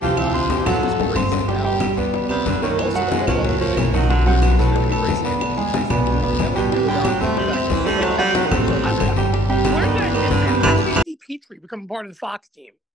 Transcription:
Already playing: upright bass D2, baritone saxophone E3, alto saxophone G4
0.01 grand piano F3 F4 F5, short guiro
0.17 baritone saxophone C3, alto saxophone E4, high bongo, high conga, long guiro, claves
0.33 baritone saxophone D3, grand piano C4 C5 C6, alto saxophone F4, high bongo, high conga
0.50 baritone saxophone E3, alto saxophone G4, high bongo, high conga, short guiro
0.66 upright bass D2, grand piano F#3 F#4 F#5, baritone saxophone F#3, alto saxophone A4, high bongo, high conga, low conga, short guiro, claves
0.83 high bongo, high conga, long guiro
0.99 upright bass A1, grand piano A3 A4 A5, low bongo, high conga
1.15 upright bass G1, grand piano C4 C5 C6, low bongo, high conga, short guiro, claves
1.32 low bongo, short guiro
1.48 grand piano G3 G4 G5, high bongo, high conga, long guiro
1.64 grand piano G3 G4 G5, high bongo, high conga
1.80 high bongo, high conga, short guiro, claves
1.97 upright bass D2, grand piano B3 B4 D5, high bongo, high conga, short guiro
2.14 high bongo, high conga, long guiro
2.29 baritone saxophone C3, grand piano B3 B4 D5, high bongo, high conga, claves
2.46 upright bass F#2, baritone saxophone D3, high bongo, low bongo, high conga, short guiro
2.62 baritone saxophone D#3, grand piano A#3 A#4 C#5, high conga, short guiro
2.79 baritone saxophone E3, high bongo, high conga, long guiro, claves
2.95 grand piano F#3 F#4 F#5, baritone saxophone F#3, high bongo, high conga
3.11 baritone saxophone G#3, high bongo, high conga, short guiro
3.27 upright bass C#2, baritone saxophone F3, grand piano A#3 A#4 C#5, high bongo, high conga, low conga, short guiro, claves
3.44 baritone saxophone F#3, high bongo, high conga, low conga, long guiro
3.60 baritone saxophone F3, grand piano A#3 A#4 C#5, high bongo, high conga
3.77 upright bass B1, baritone saxophone E3, high bongo, low bongo, high conga, short guiro, claves
3.93 baritone saxophone D#3, grand piano F#3 F#4 F#5, high conga, short guiro
4.09 baritone saxophone D3, grand piano F#3 F#4 F#5, high bongo, high conga, long guiro
4.26 baritone saxophone C3, grand piano F#3 F#4 F#5, high bongo, high conga
4.42 baritone saxophone B2, high bongo, high conga, short guiro, claves
4.58 baritone saxophone A2, upright bass B2, grand piano A3 A4 B4, high bongo, high conga, short guiro
4.75 high bongo, high conga, long guiro
4.92 grand piano A3 A4 B4, high bongo, high conga, claves
5.08 upright bass E2, high bongo, low bongo, high conga, short guiro
5.25 grand piano B3 B4 D5, high conga, short guiro
5.41 high bongo, high conga, long guiro, claves
5.57 grand piano G#3 G#4 G#5, high bongo, high conga
5.74 high bongo, high conga, short guiro
5.90 upright bass B1, grand piano B3 B4 D5, high bongo, high conga, low conga, short guiro, claves
6.06 baritone saxophone B2, high bongo, high conga, long guiro
6.23 upright bass B1, baritone saxophone D2, grand piano B3 B4 D5, high bongo, high conga
6.39 upright bass A1, baritone saxophone F#2, high bongo, low bongo, high conga, short guiro, claves
6.55 baritone saxophone B2, grand piano G3 G4 G5, short guiro
6.72 baritone saxophone C3, grand piano G3 G4 G5, high bongo, high conga, long guiro
6.88 baritone saxophone D3, grand piano G3 G4 G5, high bongo, high conga
7.05 baritone saxophone F#3, high bongo, high conga, short guiro, claves
7.21 upright bass E2, baritone saxophone A3, grand piano C4 C5 E5, high bongo, high conga, short guiro
7.37 baritone saxophone G3, high bongo, high conga, long guiro
7.53 baritone saxophone B2, grand piano C4 C5 E5, high bongo, high conga, claves
7.70 upright bass D2, baritone saxophone E3, high bongo, low bongo, high conga, short guiro
7.86 baritone saxophone G3, grand piano A3 A4 C5, high conga, short guiro
8.02 baritone saxophone F#3, high bongo, high conga, long guiro, claves
8.18 grand piano F#3 F#4 F#5, baritone saxophone G3, high bongo, high conga
8.35 baritone saxophone F#3, high bongo, high conga, short guiro
8.46 baritone saxophone D#3
8.51 upright bass A1, grand piano A3 A4 C5, high bongo, high conga, low conga, short guiro, claves
8.57 baritone saxophone C3
8.68 high bongo, high conga, low conga, long guiro
8.84 grand piano A3 A4 C5, high bongo, high conga
9.00 upright bass G1, high bongo, low bongo, high conga, short guiro, claves
9.16 grand piano G3 G4 G5, high conga, short guiro
9.32 grand piano G3 G4 G5, high bongo, high conga, long guiro
9.49 baritone saxophone C3, grand piano G3 G4 G5, high bongo, high conga
9.65 baritone saxophone D3, high bongo, high conga, short guiro, claves
9.81 upright bass G2, baritone saxophone D#3, grand piano B3 B4 D5, high bongo, high conga, short guiro
9.98 baritone saxophone E3, high bongo, high conga, long guiro
10.14 baritone saxophone D#3, grand piano B3 B4 D5, high bongo, high conga, claves
10.30 upright bass G2, baritone saxophone D3, high bongo, low bongo, high conga, short guiro
10.47 baritone saxophone C3, grand piano B3 B4 D5, high conga, short guiro
10.63 upright bass G1, baritone saxophone D3, grand piano E4 G4 B4, low bongo, high conga, long guiro, claves
10.96 upright bass G1, baritone saxophone D3, grand piano E4 G4 B4, low bongo, high conga, claves

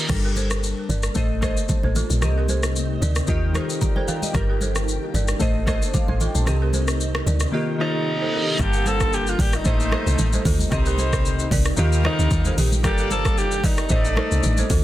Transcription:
Already playing: synth keys D#3 A#3 F4 G4 A#4
0.09 log drum bass G1, synth keys G3 D4 A4 A#4, kick, cross-stick, crash, low conga, shaker
0.25 balafon G4 A#4
0.36 balafon A4 C5, high conga, shaker
0.51 cross-stick, shaker
0.63 shaker
0.89 log drum bass G1, balafon A#4 D5, high conga, low conga, shaker
1.03 cross-stick, shaker
1.15 log drum bass A1, synth keys A3 A4 C5 D#5, ambient pad D#4, balafon C5 D#5, kick, shaker
1.41 synth keys A3 A4 C5 D#5, balafon A4 C5, kick, cross-stick, high conga, shaker
1.57 shaker
1.69 kick, high conga, low conga, shaker
1.83 log drum bass A1, balafon A4 C5, high conga
1.96 balafon F4 A4, low conga, shaker
2.10 log drum bass A#1, high conga, shaker
2.21 log drum bass C2, synth keys C3 C4 G4 D#5, ambient pad G4, cross-stick, low conga, shaker
2.38 balafon G4 A#4
2.48 balafon A4 C5, high conga, shaker
2.63 cross-stick, shaker
2.76 shaker
3.02 log drum bass D2, balafon A#4 D5, high conga, low conga, shaker
3.16 cross-stick, shaker
3.27 log drum bass D#2, synth keys D#3 D#4 F4 G4, balafon A#4 D#5, kick, shaker
3.54 synth keys D#3 D#4 F4 A#4, balafon A4 C5, cross-stick, high conga, shaker
3.70 shaker
3.81 synth keys D5 A#5, kick, high conga, low conga, shaker
3.96 balafon A4 C5, synth keys A#4 G5, high conga
4.08 balafon G4 A#4, synth keys A4 F5, low conga, shaker
4.22 synth keys G4 D#5, high conga, shaker
4.33 log drum bass G1, synth keys G3 G4 A4 A#4, kick, cross-stick, low conga, shaker
4.50 balafon G4 A#4
4.61 balafon A4 C5, high conga, shaker
4.76 cross-stick, shaker
4.88 shaker
5.14 log drum bass G1, balafon A#4 D5, high conga, low conga, shaker
5.28 cross-stick, shaker
5.39 log drum bass A1, synth keys A3 A4 C5 D#5, ambient pad C4 D#4, balafon C5 D#5, kick, shaker
5.66 synth keys A3 A4 C5 D#5, balafon A4 C5, kick, cross-stick, high conga, shaker
5.82 shaker
5.94 synth keys F5 D6, kick, high conga, low conga, shaker
6.08 log drum bass A1, balafon A4 C5, synth keys D#5 C6, high conga
6.20 balafon F4 A4, synth keys G5, low conga, shaker
6.35 log drum bass A#1, synth keys C5 A5, high conga, shaker
6.45 log drum bass C2, synth keys C3 C4 G4 D#5, ambient pad G4, cross-stick, low conga, shaker
6.62 balafon G4 A#4
6.73 balafon A4 C5, high conga, shaker
6.88 cross-stick, shaker
7.01 shaker
7.15 cross-stick
7.26 log drum bass D2, balafon A#4 D5, high conga, low conga, shaker
7.40 cross-stick, shaker
7.52 synth keys D#3 A#3 F4 G4, balafon A#4 D#5, reverse cymbal
7.78 synth keys D#3 A#3 F4 A4, alto saxophone D#4, balafon A4 C5
8.22 balafon A4 C5
8.34 balafon G4 A#4
8.58 log drum bass G1, horn section D3 A#3 A4, synth keys G3 A#3 D4 A4, alto saxophone G4, kick, cross-stick, low conga, shaker
8.73 balafon G4 A#4, shaker
8.86 balafon A4 C5, alto saxophone A4, high conga, shaker
9.00 kick, cross-stick, shaker
9.13 alto saxophone G4, shaker
9.27 alto saxophone F4, shaker
9.39 log drum bass A1, alto saxophone G4, balafon A#4 D5, kick, open hi-hat, high conga, low conga, shaker
9.53 alto saxophone D#4, cross-stick, shaker
9.64 log drum bass A1, synth keys A3 A4 C5 D#5, horn section A3 D#4 C5, ambient pad C4 D#4, balafon C5 D#5, kick, shaker
9.80 shaker
9.91 synth keys A3 A4 C5 D#5, balafon A4 C5, cross-stick, high conga
10.06 log drum bass C2, shaker
10.19 log drum bass A1, high conga, low conga, shaker
10.33 balafon A4 C5, high conga, shaker
10.45 log drum bass D2, balafon F4 A4, kick, open hi-hat, low conga, shaker
10.59 high conga, shaker
10.70 log drum bass C2, synth keys C3 C4 G4 D#5, horn section G3 D#4 C5, ambient pad G4, kick, cross-stick, low conga, shaker
10.86 balafon G4 A#4, shaker
10.98 balafon A4 C5, high conga, shaker
11.13 kick, cross-stick, shaker
11.25 shaker
11.39 shaker
11.51 log drum bass C2, balafon A#4 D5, kick, open hi-hat, high conga, low conga, shaker
11.65 cross-stick, shaker
11.77 log drum bass D#2, synth keys D#3 D#4 F4 G4, horn section G3 F4 A#4, balafon A#4 D#5, shaker
11.92 shaker
12.03 synth keys D#3 D#4 F4 A#4, alto saxophone D#4, balafon A4 C5, cross-stick, high conga
12.19 log drum bass D2, shaker
12.31 log drum bass D#2, kick, high conga, low conga, shaker
12.45 balafon A4 C5, high conga, shaker
12.57 log drum bass A#1, balafon G4 A#4, open hi-hat, low conga, shaker
12.72 high conga, shaker
12.83 log drum bass G1, synth keys G3 G4 A4 A#4, horn section A#3 A4 D5, alto saxophone G4, kick, cross-stick, low conga, shaker
12.98 balafon G4 A#4, shaker
13.10 alto saxophone A4, balafon A4 C5, high conga, shaker
13.25 kick, cross-stick, shaker
13.38 alto saxophone G4, shaker
13.52 shaker
13.64 log drum bass A1, alto saxophone D#4, balafon A#4 D5, kick, open hi-hat, high conga, low conga, shaker
13.77 cross-stick, shaker
13.89 log drum bass A1, synth keys A3 A4 C5 D#5, horn section A3 D#4 D5, ambient pad C4 D#4, balafon C5 D#5, kick, shaker
14.05 shaker
14.15 synth keys A3 D#4 A4 C5, balafon A4 C5, cross-stick, high conga
14.31 log drum bass C2, shaker
14.43 log drum bass A1, high conga, low conga, shaker
14.57 balafon A4 C5, high conga, shaker
14.70 log drum bass D2, balafon F4 A4, kick, open hi-hat, low conga, shaker

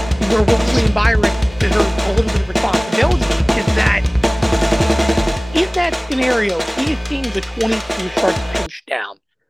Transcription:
Already playing: 808-style bass A#1
0.11 kick, ride
0.21 snare
0.30 snare, ride
0.40 kick
0.48 808-style bass A#1, snare, ride
0.59 snare
0.67 snare, ride
0.77 808-style bass A#1, snare
0.86 808-style bass A#1, kick, ride
1.05 kick, ride
1.15 kick
1.23 snare, ride
1.34 ride
1.42 kick, ride
1.60 808-style bass A#1, ride
1.71 snare
1.80 snare, ride
1.89 ride
1.98 snare, ride
2.17 kick, ride
2.27 snare
2.36 kick, ride
2.55 snare, ride
2.73 snare, ride
2.83 ride
2.92 snare, ride
3.02 808-style bass G#1
3.11 kick, ride
3.21 snare
3.30 snare, ride
3.40 kick
3.49 snare, ride
3.58 snare
3.67 808-style bass C2, snare, ride
3.77 snare
3.86 808-style bass A#1, kick, ride
4.05 kick, ride
4.15 kick
4.23 snare, ride
4.34 ride
4.42 808-style bass A#1, snare, ride
4.52 808-style bass G#1, snare, ride
4.61 snare, ride
4.71 snare, ride
4.80 808-style bass C#2, snare, ride
4.90 snare, ride
4.99 snare, ride
5.09 snare, ride
5.17 808-style bass F1, snare, ride
5.27 snare, ride
5.36 808-style bass A#1, ride
5.55 snare, ride
5.74 ride
5.84 ride
5.92 snare, ride
6.11 ride
6.21 snare
6.30 snare, ride
6.49 ride
6.59 snare
6.68 snare, ride
6.77 snare
6.86 808-style bass A#1, ride
7.05 ride
7.24 ride
7.34 ride
7.43 ride
7.61 ride
7.71 snare
7.80 ride
7.90 snare
7.99 ride
8.17 snare, ride
8.28 snare, ride
8.36 808-style bass A#1, ride
8.55 snare, ride

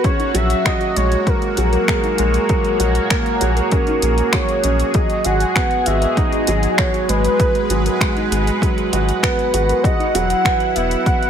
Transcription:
Already playing: analog synth pad F#4 F#5 A#5
0.04 analog synth pad A#3, felt piano C#4, synth arpeggio sound G#4, soft synth lead C#5, kick, closed hi-hat
0.19 synth arpeggio sound D#4, closed hi-hat
0.34 sub bass A#1, felt piano F#3, synth arpeggio sound G#4, soft synth lead E5, closed hi-hat
0.50 closed hi-hat
0.65 felt piano F#4, synth arpeggio sound G#4, soft synth lead D#5, finger snap, kick, closed hi-hat
0.81 closed hi-hat
0.96 sub bass A#1, felt piano G#3, soft synth lead C#5, synth arpeggio sound D#5, closed hi-hat
1.12 analog synth pad C#5, closed hi-hat
1.27 felt piano A#4, soft synth lead A#4, kick, closed hi-hat
1.35 analog synth pad G#4
1.42 closed hi-hat
1.57 sub bass A#1, felt piano F#3, synth arpeggio sound G#4, closed hi-hat
1.72 synth arpeggio sound A#4, closed hi-hat
1.88 felt piano G#3, synth arpeggio sound G#4, finger snap, kick, closed hi-hat
2.03 synth arpeggio sound D#4, closed hi-hat
2.18 sub bass A#1, felt piano G#3, synth arpeggio sound G#4, closed hi-hat
2.34 closed hi-hat
2.49 felt piano F#3, synth arpeggio sound G#4, kick, closed hi-hat
2.65 closed hi-hat
2.80 sub bass A#1, felt piano F#4, synth arpeggio sound D#5, closed hi-hat
2.95 closed hi-hat
3.10 felt piano A#3, finger snap, kick, closed hi-hat
3.26 closed hi-hat
3.41 sub bass A#1, felt piano F#4, synth arpeggio sound G#4, closed hi-hat
3.56 synth arpeggio sound A#4, closed hi-hat
3.71 felt piano C#4, synth arpeggio sound G#4, kick, closed hi-hat
3.87 synth arpeggio sound D#4, closed hi-hat
4.02 sub bass A#1, felt piano A#3, synth arpeggio sound G#4, closed hi-hat
4.18 closed hi-hat
4.33 felt piano F#3, synth arpeggio sound G#4, soft synth lead C#5, finger snap, kick, closed hi-hat
4.49 closed hi-hat
4.64 sub bass A#1, felt piano C#4, synth arpeggio sound D#5, closed hi-hat
4.80 closed hi-hat
4.94 felt piano F#3, analog synth pad G#3, synth arpeggio sound G#4, soft synth lead D#5, kick, closed hi-hat
5.10 closed hi-hat
5.25 sub bass G#1, felt piano F#4, synth arpeggio sound D#5, soft synth lead F#5, closed hi-hat
5.40 closed hi-hat
5.56 felt piano B3, finger snap, kick, closed hi-hat
5.71 closed hi-hat
5.86 sub bass G#1, felt piano F#4, synth arpeggio sound G#4, soft synth lead E5, closed hi-hat
6.01 synth arpeggio sound A#4, closed hi-hat
6.17 felt piano D#4, synth arpeggio sound G#4, soft synth lead D#5, kick, closed hi-hat
6.32 synth arpeggio sound D#4, closed hi-hat
6.47 sub bass G#1, felt piano F#3, synth arpeggio sound G#4, closed hi-hat
6.63 closed hi-hat
6.72 analog synth pad B4
6.77 felt piano F#4, synth arpeggio sound G#4, soft synth lead C#5, finger snap, kick, closed hi-hat
6.94 closed hi-hat
7.08 sub bass G#1, felt piano G#3, soft synth lead B4, synth arpeggio sound D#5, closed hi-hat
7.16 analog synth pad F#5
7.24 closed hi-hat
7.39 felt piano B4, kick, closed hi-hat
7.55 closed hi-hat
7.70 sub bass G#1, felt piano F#3, synth arpeggio sound G#4, closed hi-hat
7.86 synth arpeggio sound A#4, closed hi-hat
8.01 felt piano G#3, synth arpeggio sound G#4, finger snap, kick, closed hi-hat
8.16 synth arpeggio sound D#4, closed hi-hat
8.31 sub bass G#1, felt piano G#3, synth arpeggio sound G#4, closed hi-hat
8.47 closed hi-hat
8.62 felt piano F#3, synth arpeggio sound G#4, kick, closed hi-hat
8.78 closed hi-hat
8.92 sub bass G#1, felt piano F#4, synth arpeggio sound D#5, closed hi-hat
9.09 closed hi-hat
9.22 felt piano B3, soft synth lead B4, finger snap, kick, closed hi-hat
9.39 closed hi-hat
9.53 sub bass G#1, felt piano F#4, synth arpeggio sound G#4, closed hi-hat
9.69 synth arpeggio sound A#4, closed hi-hat
9.83 analog synth pad E4, felt piano F#4, synth arpeggio sound G#4, soft synth lead D#5, kick, closed hi-hat
9.99 synth arpeggio sound D#4, closed hi-hat
10.14 sub bass E1, felt piano F#3, synth arpeggio sound G#4, soft synth lead F#5, closed hi-hat
10.30 closed hi-hat
10.45 synth arpeggio sound G#4, felt piano B4, finger snap, kick, closed hi-hat
10.60 closed hi-hat
10.75 sub bass E1, felt piano B3, synth arpeggio sound D#5, soft synth lead E5, closed hi-hat
10.91 closed hi-hat
11.06 soft synth lead F#5, felt piano F#5, kick, closed hi-hat
11.23 closed hi-hat

